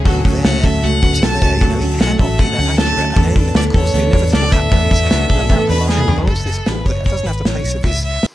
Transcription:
Already playing: A3 C#4
0.04 D2 D3 F#3 A3 C#4 F#4 A4, kick, hi-hat pedal, open hi-hat
0.24 D2 A3 C#4 F#4, kick, hi-hat pedal, open hi-hat
0.43 C#2 D3 A3 C#4 F#4 F#5, snare, hi-hat pedal, open hi-hat
0.63 D2 A3 C#4 F#4 A4 E5, kick, hi-hat pedal, open hi-hat
0.82 C#2 D3 A3 C#4 F#4 F#5, hi-hat pedal, open hi-hat
1.02 D2 A3 B3 C#4 F#4, kick, hi-hat pedal, open hi-hat
1.13 C#4
1.21 B1 D3 A3 C#4 F#4 A4 A5, snare, hi-hat pedal, open hi-hat
1.41 C#2 A3 C#4 F#4, kick, hi-hat pedal, open hi-hat
1.60 D2 D3 F#3 A3 C#4 F#4 A4, kick, hi-hat pedal, open hi-hat
1.80 D2 A3 C#4 F#4, hi-hat pedal, open hi-hat
2.00 B1 D3 A3 C#4 F#4 F#5, snare, hi-hat pedal, open hi-hat
2.19 A1 A3 C#4 F#4 A4 E5, kick, hi-hat pedal, open hi-hat
2.39 D3 A3 C#4 F#4 F#5, kick, hi-hat pedal, open hi-hat
2.57 D2 A3 C#4 F#4, hi-hat pedal, open hi-hat
2.77 D3 A3 C#4 F#4 A4 A5, snare, hi-hat pedal, open hi-hat
2.96 D2 A3 C#4 F#4, hi-hat pedal, open hi-hat
3.16 E2 E3 A3 B3 D4 A4 B4, kick, hi-hat pedal, open hi-hat
3.35 E2 D4 A4 B4, kick, hi-hat pedal, open hi-hat
3.55 D2 A3 B3 D4 A4 B4 D5, snare, hi-hat pedal, open hi-hat
3.74 E2 D4 A4 B4 C#5, kick, hi-hat pedal, open hi-hat
3.93 D2 E3 A3 B3 D4 A4 B4, hi-hat pedal, open hi-hat
4.13 E2 D4 A4 B4, kick, hi-hat pedal, open hi-hat
4.32 C#2 A3 D4 A4 B4 D5, snare, hi-hat pedal, open hi-hat
4.52 D2 D4 A4 B4 E5, kick, hi-hat pedal, open hi-hat
4.71 E2 E3 A3 B3 D4 A4 B4, kick, hi-hat pedal, open hi-hat
4.91 E2 D4 E4 A4 B4, kick, hi-hat pedal, open hi-hat
5.01 F#4
5.11 C#2 A3 B3 D4 A4 B4, snare, hi-hat pedal, open hi-hat
5.30 B1 D4 G#4 A4 B4, kick, hi-hat pedal, open hi-hat
5.49 E3 A3 B3 D4 A4 B4, kick, hi-hat pedal, open hi-hat
5.69 E2 D4 A4 B4, hi-hat pedal, open hi-hat
5.88 A3 D4 G#4 A4 B4, snare
5.98 high tom
6.08 E2 D4 A4 B4, mid tom
6.18 floor tom
6.27 F#1 A4, kick, closed hi-hat
6.47 closed hi-hat
6.66 A1 B4, snare, closed hi-hat
6.86 F#1 C#5, kick, closed hi-hat
7.05 C#5, kick, closed hi-hat
7.25 G#1 B4, closed hi-hat
7.45 A1 C#5, snare, closed hi-hat
7.64 B1, closed hi-hat
7.84 C#2 E5, kick, closed hi-hat
8.04 E5, closed hi-hat
8.23 C#2, snare, closed hi-hat

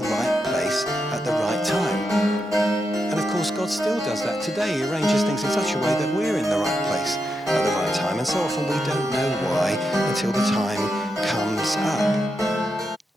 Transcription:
0.03 A#2 C#4 C#5
0.25 D#4
0.45 C3 F4
0.66 G4
0.86 D3 F4 D5
1.27 D#3
1.48 F3
1.68 G3 D#4 D#5
1.89 G2
2.10 G#2 C#4 A#4
2.52 G#2 D#4 C5
2.94 F4
3.16 G4
3.37 F4
3.78 D#4
3.98 C#4
4.20 C4
4.40 C#4
4.60 D#4
4.82 F4
5.02 G#3 D#4 G#4
5.43 G3 A#4
5.63 F3
5.82 D#3 C5
6.24 C#5
6.44 D#5
6.64 C#3 C#4 F5
6.85 F4
7.06 F4
7.46 D#3 C4 G4
7.67 G#4
7.87 F3 A#4
8.28 D#3 A#3 C#5
8.49 C5
8.70 C#3 A#4
8.90 G4
9.12 C3 C4 G#4
9.31 C#3
9.52 D#3
9.72 F3
9.93 G3 B3 G4
10.34 G#3 C4 D5
10.75 G3 D4 B4
11.16 F3 D#4
11.37 F4
11.57 D#3 G4 C5
11.77 G3
11.98 C#3 G#3
12.39 F3 A3 A4
12.79 A#4

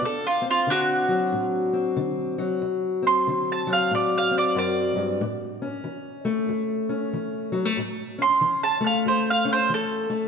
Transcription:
Already playing: D4
0.02 D2 A4
0.27 F4
0.42 C4
0.51 F4
0.67 D3 D4
0.71 F#4
1.09 F#3
1.33 A2
1.73 C4
1.97 D3
2.38 F#3
2.62 D2
3.02 C4
3.07 C6
3.27 D3
3.52 A5
3.67 F#3
3.73 F5
3.91 A2 D5
4.18 F5
4.31 C4
4.38 D5
4.55 F#2 D5
4.96 G2
5.21 A2
5.62 C#4
5.84 E3
6.25 A3
6.49 E2
6.89 C#4
7.13 E3
7.52 F#3
7.65 A3
7.77 A2
8.18 C#4 C6
8.41 E3
8.63 A5
8.81 A3
8.87 F5
9.05 E2 C5
9.30 F5
9.45 C#4
9.53 C5
9.70 E3
9.74 A4
10.10 A3

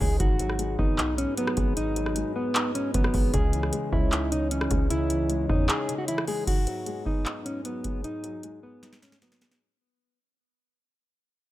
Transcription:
Already playing: C#3 E3 C#4 D#4 C#5 D#5
0.00 C#2 G#3 G#4, kick, open hi-hat
0.20 G#1 G#2 G#3 F#4 B4, kick, closed hi-hat
0.39 F#3, closed hi-hat
0.50 cross-stick
0.59 G#3, closed hi-hat
0.79 G#1 B3 D#4, kick
0.98 B1 D#4, clap, closed hi-hat
1.18 G#2 C#4, closed hi-hat
1.37 F#3 B3, closed hi-hat
1.47 cross-stick
1.57 G#1 G#3, kick, closed hi-hat
1.77 G#2 D#4, closed hi-hat
1.96 F#3, closed hi-hat
2.06 cross-stick
2.16 G#3, closed hi-hat
2.36 B3
2.55 D#4, clap, closed hi-hat
2.75 G#2 C#4, closed hi-hat
2.94 G#1 F#3 B3, kick, closed hi-hat
3.04 cross-stick
3.14 G#1 G#3, kick, open hi-hat
3.34 C#2 C#3 E3 G#4 C#5 D#5, kick, closed hi-hat
3.53 E3, closed hi-hat
3.63 cross-stick
3.73 G#3, closed hi-hat
3.93 C#2 C#4 E4, kick
4.12 D#4, clap, closed hi-hat
4.32 C#3 D#4, closed hi-hat
4.51 E3 C#4, closed hi-hat
4.61 cross-stick
4.71 C#2 G#3, kick, closed hi-hat
4.90 C#3 E4, closed hi-hat
5.10 E3, closed hi-hat
5.30 G#3, closed hi-hat
5.49 E2 C#4 D#4, kick
5.69 D#4 G#4, clap, closed hi-hat
5.89 C#3, closed hi-hat
5.98 F#4
6.08 E3 E4, closed hi-hat
6.18 cross-stick
6.28 G#3 G#4, open hi-hat
6.47 G#2 F#3 B3 F#4 G#4, kick, closed hi-hat, crash
6.67 F#3, closed hi-hat
6.86 G#3, closed hi-hat
7.06 B3 D#4, kick
7.26 D#4, clap, closed hi-hat
7.45 G#2 C#4, closed hi-hat
7.65 F#3 B3, closed hi-hat
7.84 G#3, kick, closed hi-hat
8.04 G#2 D#4, closed hi-hat
8.24 F#3, closed hi-hat
8.43 G#3, closed hi-hat
8.63 B3
8.83 D#4, snare, closed hi-hat
8.93 snare
9.02 G#2 C#4, snare, closed hi-hat
9.12 snare
9.22 F#3 B3, snare, closed hi-hat
9.32 snare
9.41 G#3, snare, closed hi-hat
9.51 snare

